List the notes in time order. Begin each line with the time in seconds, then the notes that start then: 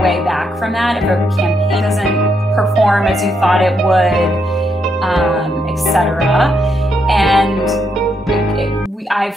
Already playing: F2 F3 G#3 C4 D#4 G4 G#4
0.00 G4
1.01 G2 G#3 D#4 G4
1.39 D#5
1.70 G#3 D#4 G4 F5
2.04 G#2 F3 G#3 D#4 G4 D#5
2.76 F5
3.03 E5
3.07 G2 D#4 G4 F5
3.12 G#3
3.44 F3 G#3 D#4 G4
3.79 D#5
4.11 F2 F3 G#3 C4 D#4 G4 C5
4.84 C5
5.15 D#2 G#3 D#4 G4
5.86 G#3 D#4 G4
6.20 C2 F3 G#3 D#4 G4 D#5
6.91 A#4
7.23 G1 G#3 D#4 G4 C5
7.57 F3 G#3 D#4 G4
7.96 A#4
8.27 G#1 F3 G#3 C4 D#4 G4 G#4 G5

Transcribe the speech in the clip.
way back from that. If a campaign doesn't perform as you thought it would, um, etc. And I've